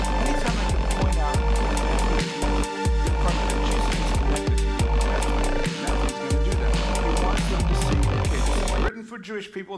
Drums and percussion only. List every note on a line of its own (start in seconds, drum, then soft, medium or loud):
0.05 closed hi-hat medium
0.26 closed hi-hat soft
0.48 snare loud
0.48 clap medium
0.48 closed hi-hat medium
0.69 kick medium
0.69 closed hi-hat medium
0.91 closed hi-hat medium
1.02 kick loud
1.13 closed hi-hat medium
1.34 kick loud
1.34 closed hi-hat medium
1.56 closed hi-hat soft
1.77 closed hi-hat medium
1.99 closed hi-hat medium
2.20 snare loud
2.20 clap medium
2.20 closed hi-hat medium
2.42 closed hi-hat medium
2.64 closed hi-hat medium
2.85 kick medium
2.85 closed hi-hat medium
3.07 kick loud
3.07 closed hi-hat medium
3.28 snare medium
3.28 closed hi-hat medium
3.50 closed hi-hat medium
3.71 closed hi-hat medium
3.93 snare loud
3.93 clap medium
3.93 closed hi-hat medium
4.15 kick medium
4.15 closed hi-hat medium
4.36 closed hi-hat medium
4.47 kick loud
4.58 closed hi-hat medium
4.79 kick loud
4.79 closed hi-hat medium
5.01 closed hi-hat medium
5.23 closed hi-hat medium
5.44 closed hi-hat medium
5.66 snare loud
5.66 clap medium
5.66 closed hi-hat medium
5.87 closed hi-hat medium
6.09 closed hi-hat medium
6.30 kick medium
6.30 closed hi-hat medium
6.52 kick loud
6.52 closed hi-hat medium
6.74 snare medium
6.74 closed hi-hat medium
6.95 closed hi-hat medium
7.17 closed hi-hat medium
7.38 snare loud
7.38 clap medium
7.38 closed hi-hat medium
7.38 high tom medium
7.49 high tom medium
7.60 kick medium
7.60 closed hi-hat medium
7.60 high tom medium
7.71 mid tom medium
7.82 closed hi-hat medium
7.82 mid tom medium
7.92 kick loud
7.92 mid tom medium
8.03 closed hi-hat medium
8.03 mid tom loud
8.14 mid tom medium
8.25 kick loud
8.25 closed hi-hat medium
8.25 crash loud
8.46 closed hi-hat medium
8.68 closed hi-hat medium